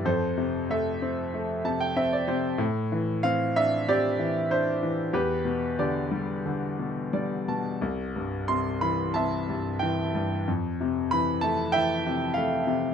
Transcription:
0.05 2.56 F2 medium
0.05 0.69 A4 soft
0.05 0.72 C5 medium
0.38 1.61 C3 soft
0.70 1.32 A3 soft
0.70 2.24 A4 soft
0.70 1.95 E5 medium
1.02 1.95 C4 soft
1.34 2.56 A3 soft
1.65 2.26 C3 soft
1.65 1.79 A5 medium
1.80 1.95 G5 medium
1.96 2.58 C4 medium
1.96 2.11 E5 medium
2.13 2.27 D5 medium
2.28 2.59 C3 soft
2.28 2.57 C5 medium
2.58 5.08 A2 medium
2.92 4.15 E3 soft
3.23 3.87 C4 medium
3.23 3.57 F5 medium
3.56 4.49 D4 medium
3.56 3.89 E5 medium
3.88 5.09 C4 soft
3.88 5.09 G4 medium
3.88 4.52 D5 medium
4.19 4.81 E3 soft
4.51 5.11 D4 soft
4.51 5.15 C5 medium
4.83 5.13 E3 soft
5.13 7.77 E2 soft
5.13 5.77 G4 medium
5.13 5.81 B4 medium
5.45 6.75 B2 soft
5.79 6.44 D3 soft
5.79 7.44 G4 soft
5.79 7.12 D5 medium
6.11 7.12 G3 soft
6.46 7.77 D3 soft
6.79 7.47 B2 soft
7.13 7.79 G3 soft
7.13 7.45 D5 soft
7.48 7.80 B2 soft
7.48 7.79 A5 soft
7.81 10.44 C2 soft
8.16 9.45 G2 soft
8.48 9.14 C3 soft
8.48 8.83 C6 medium
8.81 9.81 E3 soft
8.81 9.16 B5 medium
9.14 10.44 C3 soft
9.14 10.44 E5 soft
9.14 9.77 A5 medium
9.49 10.13 G2 soft
9.79 10.46 E3 soft
9.79 10.43 G5 medium
10.15 10.47 G2 soft
10.48 12.93 F2 medium
10.81 12.02 C3 soft
11.11 11.74 E3 soft
11.11 11.43 B5 medium
11.41 12.36 A3 soft
11.41 11.74 A5 medium
11.72 12.93 E3 soft
11.72 12.93 E5 medium
11.72 12.37 G5 medium
12.06 12.66 C3 soft
12.34 12.93 A3 medium
12.34 12.93 F5 medium
12.67 12.93 C3 soft

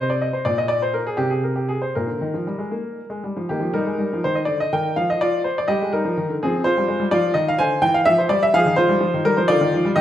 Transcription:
0.00 0.27 C3 medium
0.00 0.11 C5 medium
0.10 0.22 D5 medium
0.21 0.34 D#5 medium
0.33 0.46 C5 medium
0.45 0.98 A#2 medium
0.45 0.58 D5 medium
0.58 0.70 D#5 medium
0.68 0.82 D5 medium
0.82 0.95 C5 medium
0.94 1.06 A#4 medium
1.07 1.19 G#4 medium
1.17 1.73 C3 medium
1.17 1.31 G4 medium
1.30 1.43 G#4 medium
1.44 1.57 A#4 soft
1.56 1.69 G4 medium
1.69 1.82 G#4 medium
1.82 1.95 C5 medium
1.95 2.08 A#2 soft
1.95 3.05 A#4 medium
2.06 2.20 D3 soft
2.21 2.34 D#3 soft
2.34 2.47 F3 soft
2.47 2.59 G3 soft
2.59 2.72 G#3 soft
2.71 3.00 A#3 medium
3.10 3.23 G#3 soft
3.24 3.36 G3 soft
3.37 3.49 F3 soft
3.49 3.62 D#3 soft
3.49 3.73 A#3 soft
3.49 3.71 G4 medium
3.60 3.73 F3 soft
3.74 3.86 G3 medium
3.74 4.21 D#4 medium
3.74 4.23 A#4 medium
3.86 3.98 G#3 soft
3.98 4.10 G3 soft
4.13 4.24 F3 soft
4.24 4.41 D#3 medium
4.24 4.36 C5 medium
4.35 4.47 D#5 medium
4.45 4.64 D3 soft
4.45 4.58 D5 medium
4.60 4.72 D#5 medium
4.73 4.90 D#3 soft
4.73 4.95 A#4 medium
4.73 4.93 G5 medium
4.96 5.49 F3 medium
4.96 5.08 F5 medium
5.10 5.21 D#5 medium
5.21 5.44 F4 medium
5.21 5.41 D5 medium
5.44 5.56 C5 medium
5.58 5.69 D5 medium
5.68 5.80 G3 medium
5.68 5.91 G4 medium
5.68 5.92 D#5 medium
5.82 5.93 G#3 medium
5.93 6.04 G3 soft
5.93 6.38 D#4 medium
5.93 6.33 A#4 medium
6.05 6.16 F3 medium
6.17 6.28 D#3 medium
6.29 6.40 D3 medium
6.43 6.68 F3 medium
6.43 6.64 C4 medium
6.43 6.65 G#4 medium
6.64 7.10 F4 medium
6.64 7.05 C5 medium
6.77 6.88 G3 medium
6.88 7.00 G#3 medium
7.00 7.11 G3 medium
7.11 7.29 F3 medium
7.11 7.35 F4 medium
7.11 7.36 D5 loud
7.34 7.52 D#3 medium
7.34 7.47 D#5 medium
7.48 7.60 F5 medium
7.59 7.76 D3 medium
7.59 7.82 C5 medium
7.59 7.83 G#5 loud
7.82 8.00 E3 medium
7.82 7.95 G5 loud
7.94 8.07 F5 medium
8.05 8.24 F3 medium
8.05 8.18 E5 loud
8.18 8.31 C5 medium
8.29 8.47 G3 medium
8.29 8.42 D5 medium
8.43 8.55 E5 loud
8.54 8.65 F3 medium
8.54 8.77 G#4 medium
8.54 8.74 F5 loud
8.66 8.77 D#3 medium
8.76 8.89 F3 medium
8.76 9.22 F4 medium
8.76 9.25 C5 medium
8.89 9.01 G3 medium
9.01 9.12 F3 medium
9.14 9.25 D#3 medium
9.25 9.36 G3 medium
9.25 9.37 A#4 loud
9.37 9.49 F3 medium
9.37 9.49 C5 medium
9.48 9.60 D3 medium
9.48 9.93 F4 medium
9.48 9.89 D5 loud
9.61 9.72 D#3 medium
9.73 9.84 F3 medium
9.85 9.96 G3 medium
9.96 10.00 D#3 medium
9.96 10.00 G4 medium
9.96 10.00 D#5 loud

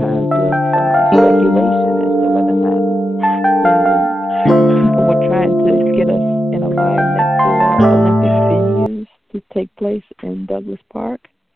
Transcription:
0.00 1.09 D3 medium
0.00 1.10 D4 medium
0.00 1.11 F4 medium
0.00 1.11 C5 medium
0.00 0.29 E5 medium
0.31 0.51 E5 medium
0.52 0.72 G5 medium
0.73 0.93 A5 medium
0.94 1.17 F5 medium
1.12 4.42 G3 medium
1.12 4.43 D4 medium
1.12 4.44 A4 medium
1.16 4.45 A#4 medium
1.16 3.64 F5 medium
3.23 3.42 A5 medium
3.44 3.63 G5 medium
3.65 3.84 F5 medium
3.86 4.44 F5 medium
4.45 7.76 D3 medium
4.45 7.76 A3 medium
4.45 7.77 F4 medium
4.50 7.78 C5 medium
4.50 6.54 E5 medium
6.78 6.97 F5 medium
6.98 7.17 G5 medium
7.19 7.38 A5 medium
7.39 7.59 C6 medium
7.60 8.00 A5 medium
7.78 8.86 A2 medium
7.78 8.86 A3 medium
7.78 8.86 G4 medium
7.83 8.86 D5 medium
7.83 8.86 E5 medium

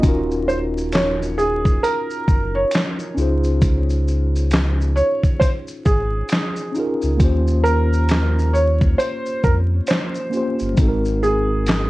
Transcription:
0.01 1.78 D#1 loud
0.01 1.64 C#4 medium
0.01 1.65 D#4 medium
0.01 1.66 F4 medium
0.01 kick loud
0.01 closed hi-hat medium
0.01 shaker medium
0.07 1.67 F#4 medium
0.07 1.68 A#4 medium
0.31 shaker soft
0.48 0.58 C5 medium
0.48 shaker soft
0.78 shaker soft
0.93 1.39 C#5 loud
0.93 finger snap medium
0.93 snare loud
0.93 clap medium
0.93 closed hi-hat medium
0.93 shaker medium
1.23 shaker soft
1.38 1.84 G#4 medium
1.38 shaker medium
1.65 kick medium
1.65 shaker soft
1.83 2.57 A#4 loud
1.83 closed hi-hat medium
1.83 shaker medium
2.10 shaker soft
2.28 2.65 F#1 medium
2.28 kick loud
2.28 shaker soft
2.55 3.13 C#5 medium
2.71 finger snap medium
2.71 snare loud
2.71 closed hi-hat medium
2.71 shaker medium
2.76 clap medium
2.99 shaker soft
3.15 5.02 C#2 loud
3.15 4.77 C#4 medium
3.15 4.78 D#4 medium
3.15 4.79 F4 medium
3.15 shaker soft
3.20 4.80 G#4 medium
3.20 4.81 C5 medium
3.44 shaker soft
3.62 kick loud
3.62 closed hi-hat medium
3.62 shaker medium
3.90 shaker soft
4.08 shaker soft
4.36 shaker soft
4.51 finger snap medium
4.51 snare loud
4.51 clap medium
4.51 closed hi-hat medium
4.51 shaker medium
4.81 shaker soft
4.96 5.42 C#5 loud
4.96 shaker soft
5.23 kick medium
5.23 shaker soft
5.40 5.50 C5 loud
5.40 kick medium
5.40 closed hi-hat medium
5.40 shaker medium
5.68 shaker soft
5.85 6.23 G#1 loud
5.85 6.71 G#4 medium
5.85 kick medium
5.85 shaker medium
6.29 finger snap medium
6.29 snare loud
6.29 closed hi-hat medium
6.29 shaker medium
6.33 clap medium
6.56 shaker soft
6.72 7.14 C#4 medium
6.72 7.15 D#4 medium
6.72 shaker soft
6.76 7.16 F4 medium
6.76 7.17 G#4 medium
6.76 7.17 A#4 medium
7.02 7.22 C#2 medium
7.02 shaker soft
7.17 8.95 D#2 loud
7.17 8.80 A#3 medium
7.17 8.81 C#4 medium
7.17 8.82 F4 medium
7.17 kick loud
7.17 closed hi-hat medium
7.17 shaker medium
7.22 8.83 G4 medium
7.22 8.84 C5 medium
7.47 shaker soft
7.64 8.56 A#4 loud
7.64 shaker soft
7.93 shaker soft
8.09 finger snap medium
8.09 snare loud
8.09 clap medium
8.09 closed hi-hat medium
8.09 shaker medium
8.39 shaker soft
8.53 8.95 C#5 loud
8.53 shaker soft
8.81 kick medium
8.81 shaker soft
8.98 9.40 C5 loud
8.98 closed hi-hat medium
8.98 shaker medium
9.26 shaker soft
9.44 9.81 F2 medium
9.44 9.54 A#4 medium
9.44 kick loud
9.44 shaker medium
9.87 10.56 C5 medium
9.87 finger snap medium
9.87 snare medium
9.87 closed hi-hat medium
9.87 shaker medium
9.92 clap medium
10.15 shaker soft
10.30 10.72 A#3 medium
10.30 10.73 C#4 medium
10.30 10.74 F4 medium
10.30 shaker soft
10.35 10.74 G4 medium
10.35 10.75 C5 medium
10.59 10.75 G1 medium
10.59 shaker soft
10.74 11.89 G#1 loud
10.74 11.89 G#3 medium
10.74 11.89 C4 medium
10.74 11.89 D#4 medium
10.74 kick loud
10.74 closed hi-hat medium
10.74 shaker medium
10.80 11.89 F#4 medium
10.80 10.88 A4 medium
10.88 11.89 A#4 medium
11.05 shaker soft
11.23 11.89 G#4 medium
11.23 shaker soft
11.67 finger snap medium
11.67 snare loud
11.67 clap medium
11.67 closed hi-hat medium
11.67 shaker medium

